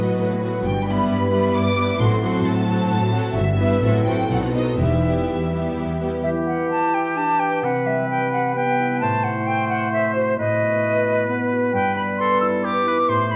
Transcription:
Already playing: A2 F#3 B3 F#4 B4 D#5
0.19 A2 B4
0.41 F#3 B3 F#4 B4
0.64 G1 G2 G5
0.86 G3 B3 E4 B4 B5
1.09 G2 B4
1.31 G3 B3 E4 G4 B4
1.55 G2 B4 D6
1.76 G3 B3 E4 B4
1.99 A1 A2 F#3 C4 F#4 A4 C6
2.22 F#3 C4 F#4 A4
2.45 A2 C5 A5
2.67 F#3 C4 F#4 A4
2.91 A2 C5
3.12 F#3 C4 F#4 A4
3.35 G1 G2 E5
3.58 G3 B3 E4 B4
3.83 A1 A2 F#3 C4 F#4 A4
4.05 F#3 C4 F#4 A4 C5 G5
4.29 B1 B2 F#3 C4 D#4 A4 F#5
4.54 F#3 C4 D#4 A4 C5 D#5
4.79 E1 E2 E3 G3 B3 E4 G4 E5
5.03 G3 B3 E4 G4
5.29 E2 G4
5.52 G3 B3 E4 G4 E5
5.77 E2 G4
6.01 G3 B3 E4 G4 B4
6.24 E3 E4 G4 E5
6.46 E4 F#5
6.71 G4 A5
6.94 E5 G5
7.16 D4 G4 A5
7.40 B4 G5
7.62 C3 C4 B4 F#5
7.86 G3 E5
8.10 B4 G5
8.33 G4 F#5
8.55 B3 B4 G5
8.79 E4
9.01 A2 A3 C5 A5
9.24 C4 F#5
9.47 A4 G5
9.69 C5 F#5
9.93 A4 E5
10.15 F#4 C5
10.39 A2 A3 B4 D#5
10.62 B3
10.85 B4
11.07 F#4
11.29 B3 B4
11.52 F#4
11.73 G2 G3 B4 G5
11.96 B3 B5
12.18 A4 B4 C6
12.41 E4 E6
12.64 G4 B4 D6
12.86 E4 B4
13.08 A2 A3 C5 C6
13.31 C4 B5

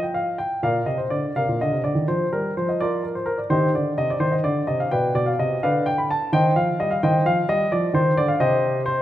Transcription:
Already playing: F3
0.03 G5
0.14 F5
0.38 G5
0.63 A#2 A#4 D5 F5
0.86 C3 D#5
0.98 C5
1.10 D3 D5
1.36 C3 A#4 D5 F5
1.48 A#2
1.61 D3 D#5
1.71 C3
1.84 D3 D5
1.95 D#3
2.08 F3 C5
2.32 G3 A#4
2.57 F3 C5
2.69 D#5
2.81 F4 A#4 D5
3.03 A#4
3.15 C5
3.26 A#4
3.38 D5
3.50 D#3 D#4 G4 C5
3.74 D3 D5
3.98 C3 D#5
4.10 D5
4.20 D#3 C5
4.32 D#5
4.43 D3 D5
4.67 C3 D#5
4.80 F5
4.91 B2 B4 D5 G5
5.14 B2 D5
5.26 F5
5.39 C3 D#5
5.63 D3 B4 D5 F5
5.86 G5
5.98 B5
6.11 A5
6.33 D#3 C5 D#5 G5
6.56 F3 F5
6.80 G3 D#5
6.91 F5
7.03 D#3 C5 D#5 G5
7.26 F3 F5
7.49 G3 D#5
7.72 F3 D5
7.94 D#3 C5
8.17 D3 D5
8.28 F5
8.40 C3 G4 C5 D#5
8.86 C5

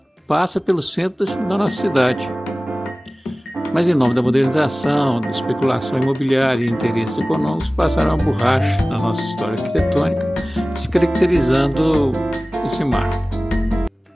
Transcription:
1.27 G2 A3 C4 F4, high bongo, high conga
1.48 high conga
1.67 high bongo, high conga, claves
1.77 G2 A3 C4 F4
2.06 G2 A3 C4 F4, high bongo, high conga, claves
2.16 G2 A3 C4 F4
2.26 G2 A3 C4 F4, high conga
2.46 G2 A3 C4 F4, high bongo, low bongo, high conga
2.66 G2 A3 C4 F4
2.86 high bongo, high conga, claves
3.06 high bongo, high conga
3.26 high bongo, high conga
3.46 high conga, claves
3.54 G2 B3 D4 E4
3.65 high bongo, high conga
3.85 high bongo, high conga
4.05 high bongo, low bongo, high conga, claves
4.24 high bongo, high conga
4.44 G2 A3 C4 F4, high bongo, high conga
4.64 high conga
4.84 high bongo, high conga, claves
4.93 G2 A3 C4 F4
5.22 G2 A3 C4 F4, high bongo, high conga, claves
5.33 G2 A3 C4 F4
5.43 G2 A3 C4 F4, high conga
5.62 G2 A3 C4 F4, high bongo, low bongo, high conga
5.81 G2 A3 C4 F4
6.02 high bongo, high conga, claves
6.15 high bongo
6.22 high conga
6.28 high bongo
6.41 high bongo, high conga
6.54 high bongo
6.61 high conga, claves
6.68 D2 F3 C4 E4, low bongo
6.80 G2 F3 A3 B3 D4 E4, low bongo, high conga
7.01 high conga
7.07 low bongo
7.20 A5, low bongo, high conga, claves
7.34 low bongo
7.40 high conga
7.47 low bongo
7.60 C2, high bongo, high conga, maracas
7.79 B2 B3 D4 E4 D5, high conga, maracas
7.99 high bongo, high conga, claves, maracas
8.18 G2 B3 D4 G4, maracas
8.39 C3 E5, high bongo, high conga, claves, maracas
8.58 D3 B3 D4 G4 F5, high conga
8.78 A2 E3 G5, high bongo, low bongo, high conga, maracas
8.98 F3 B3 D4 E4 A5, high conga, maracas
9.18 high bongo, high conga, claves, maracas
9.37 C#3 G3 C#4 F4 F5, high bongo, high conga, maracas
9.57 C3 D#5, high bongo, high conga, maracas
9.77 F2 A2 G3 C#4 F4 C#5, high conga, claves, maracas
9.97 high bongo, high conga, maracas
10.16 G3 C#4 G4, high bongo, high conga
10.36 D2, high bongo, low bongo, high conga, claves, maracas
10.56 G3 C#4 F4, high bongo, high conga, maracas
10.76 high bongo, high conga, maracas
10.95 F3 C4 E4, high conga, maracas
11.15 high bongo, high conga, claves, maracas
11.34 A1 F3 C4 E4, maracas
11.55 high bongo, high conga, claves, maracas
11.74 F3 C4 E4, high conga
11.94 G1, high bongo, low bongo, high conga, maracas
12.13 F3 C4 E4, maracas
12.33 high bongo, high conga, claves, maracas
12.52 A3 A#3 F4, high bongo, high conga, maracas
12.73 high bongo, high conga, maracas
12.91 F#1 A3 A#3 F4, high conga, claves, maracas
13.12 high bongo, high conga, maracas
13.31 G#3 A#3 E4, high bongo, high conga, maracas
13.51 F1, high bongo, low bongo, high conga, claves, maracas
13.71 G#3 A#3 E4, high bongo, high conga, maracas

